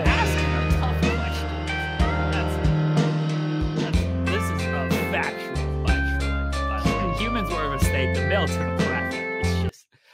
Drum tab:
CC |x-----------|------------|------------|------------|
RD |--x-x-x-x-x-|x-x-x-x-x---|------------|------------|
HH |------------|------------|x-x-x-x-x-x-|x-x-x-x-x-x-|
SD |------o-----|------o----o|------o-----|------o-----|
BD |o---o-------|o---o-----o-|o-----------|o-----o-----|

CC |------------|
RD |------------|
HH |x-x-x-x-x-x-|
SD |------o-----|
BD |o-----------|